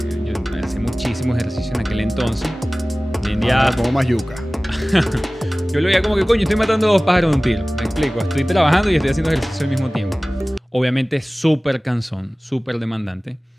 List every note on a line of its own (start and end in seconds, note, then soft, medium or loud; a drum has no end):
0.00 0.34 D2 medium
0.00 4.50 C4 medium
0.00 4.50 G4 medium
0.00 1.71 D5 medium
0.00 4.50 D#5 medium
0.00 closed hi-hat medium
0.11 open hi-hat medium
0.35 1.07 C2 loud
0.35 kick loud
0.35 closed hi-hat medium
0.46 struck metal medium
0.53 0.59 C4 medium
0.63 0.68 C4 medium
0.63 kick loud
0.70 open hi-hat medium
0.88 kick medium
0.88 closed hi-hat soft
0.93 closed hi-hat medium
0.98 open hi-hat medium
1.05 1.49 F2 medium
1.05 snare loud
1.05 closed hi-hat medium
1.22 closed hi-hat medium
1.40 closed hi-hat medium
1.57 1.74 G1 loud
1.75 2.44 C2 loud
1.75 4.51 C5 medium
1.75 kick loud
1.75 closed hi-hat medium
1.85 struck metal medium
2.10 open hi-hat medium
2.20 struck metal medium
2.27 kick loud
2.27 closed hi-hat medium
2.32 closed hi-hat medium
2.38 snare soft
2.38 open hi-hat medium
2.45 snare loud
2.45 closed hi-hat medium
2.62 3.14 D2 medium
2.62 closed hi-hat medium
2.72 open hi-hat medium
2.72 struck metal medium
2.80 closed hi-hat medium
2.90 open hi-hat medium
3.14 3.86 C2 loud
3.14 kick loud
3.14 closed hi-hat medium
3.25 struck metal medium
3.42 kick loud
3.49 open hi-hat medium
3.60 struck metal soft
3.65 kick medium
3.65 closed hi-hat medium
3.65 struck metal soft
3.67 struck metal soft
3.70 closed hi-hat medium
3.70 struck metal medium
3.73 struck metal medium
3.77 snare soft
3.77 open hi-hat medium
3.84 4.21 F2 medium
3.84 snare loud
3.84 closed hi-hat medium
4.02 closed hi-hat medium
4.19 4.38 G1 medium
4.19 closed hi-hat medium
4.37 4.53 D#2 medium
4.37 closed hi-hat soft
4.54 5.23 D2 loud
4.54 10.08 D4 medium
4.54 10.08 A4 medium
4.54 10.58 D5 medium
4.54 10.08 F5 medium
4.54 kick loud
4.54 closed hi-hat medium
4.64 struck metal medium
4.82 5.02 G4 medium
4.89 open hi-hat medium
5.03 5.34 A4 medium
5.03 kick loud
5.03 closed hi-hat medium
5.03 struck metal medium
5.12 closed hi-hat medium
5.17 snare soft
5.17 open hi-hat medium
5.24 snare loud
5.24 closed hi-hat medium
5.41 5.93 F2 medium
5.41 closed hi-hat medium
5.52 open hi-hat medium
5.52 struck metal medium
5.59 closed hi-hat medium
5.69 open hi-hat medium
5.93 6.65 D2 loud
5.93 kick loud
5.93 closed hi-hat medium
6.04 struck metal medium
6.21 kick loud
6.28 open hi-hat medium
6.46 kick medium
6.46 closed hi-hat medium
6.51 closed hi-hat medium
6.56 open hi-hat medium
6.63 7.07 G2 medium
6.63 snare loud
6.63 closed hi-hat medium
6.81 closed hi-hat medium
6.98 closed hi-hat medium
7.16 7.32 D1 loud
7.33 8.02 D2 loud
7.33 kick loud
7.33 closed hi-hat medium
7.43 struck metal medium
7.68 open hi-hat medium
7.78 struck metal medium
7.85 kick loud
7.85 closed hi-hat medium
7.91 closed hi-hat medium
7.96 snare soft
7.96 open hi-hat medium
8.03 snare loud
8.03 closed hi-hat medium
8.20 8.72 F2 medium
8.20 closed hi-hat medium
8.31 open hi-hat medium
8.31 struck metal medium
8.38 closed hi-hat medium
8.48 open hi-hat medium
8.72 9.44 D2 loud
8.72 kick loud
8.72 closed hi-hat medium
8.83 struck metal medium
9.00 kick loud
9.08 open hi-hat medium
9.25 kick medium
9.25 closed hi-hat soft
9.30 closed hi-hat medium
9.36 snare soft
9.36 open hi-hat medium
9.42 9.86 G2 medium
9.42 snare loud
9.42 closed hi-hat medium
9.60 closed hi-hat medium
9.77 closed hi-hat medium
9.95 10.07 G2 medium
10.05 10.12 F2 loud
10.12 10.58 C2 loud
10.12 10.58 C4 medium
10.12 10.58 G4 medium
10.12 10.58 D#5 medium
10.12 kick loud
10.12 closed hi-hat medium
10.23 struck metal medium
10.40 10.58 G4 medium
10.47 open hi-hat medium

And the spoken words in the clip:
yo hacía muchísimo ejercicio en aquel entonces. Hoy en día... Ahora me pongo más yuca. yo lo veía como que, coño, estoy matando dos pájaros de un tiro. Me explico, estoy trabajando y estoy haciendo ejercicio al mismo tiempo. Obviamente súper cansón, súper demandante.